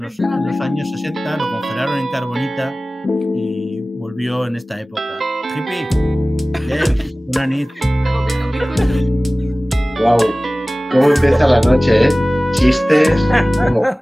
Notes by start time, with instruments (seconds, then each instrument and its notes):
0.19 reed electric piano F#3 A3 C#4 E4
0.24 reed electric piano G#5
1.16 clean electric guitar C#4 A4
1.40 clean electric guitar B4
1.63 clean electric guitar E4 C#5
1.87 clean electric guitar B4
2.36 clean electric guitar C#4 A4
3.04 reed electric piano G3 B3 C4 E4
3.09 reed electric piano A4
4.97 clean electric guitar G4 E5
5.20 clean electric guitar E4 C5
5.43 clean electric guitar C4 A4
5.67 clean electric guitar B3 G4
5.90 fingered electric bass D2, reed electric piano F3 C4 D4 E4, kick, closed hi-hat
5.96 reed electric piano A4
6.39 closed hi-hat
6.85 kick, closed hi-hat
7.33 muted fingered electric bass stroke, cross-stick, closed hi-hat
7.81 fingered electric bass C2, clean electric guitar C4 A4, closed hi-hat
8.05 clean electric guitar E4 C5
8.29 clean electric guitar D4 B4, closed hi-hat
8.53 clean electric guitar C4 A4
8.75 fingered electric bass B1, reed electric piano F#3 B3 C#4, kick, closed hi-hat
8.79 reed electric piano D4 A4
9.25 closed hi-hat
9.71 clean electric guitar G#4 E5, kick, closed hi-hat
9.96 clean electric guitar F#4 D5
10.19 clean electric guitar E4 C#5, cross-stick, closed hi-hat
10.44 clean electric guitar D4 B4
10.67 clean electric guitar C#4 A4, closed hi-hat
10.91 clean electric guitar A3 F#4
11.16 fingered electric bass E1, flugelhorn A4, closed hi-hat
11.63 fingered electric bass F#1, reed electric piano F#3 A3 C#4 E4 G#4, flugelhorn B4, kick, closed hi-hat
12.10 closed hi-hat
12.57 flugelhorn C#5, muted fingered electric bass stroke, kick, closed hi-hat
13.05 fingered electric bass G#1, reed electric piano F#3 G#3 C#4 E4 F#4, flugelhorn B4, cross-stick, closed hi-hat
13.13 reed electric piano A3
13.54 closed hi-hat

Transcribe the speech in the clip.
los, en los años 60, lo congelaron en carbonita y volvió en esta época. Hippie, James, una nit. comiendo un bizcocho? Wow, ¿cómo empieza la noche, eh? Chistes.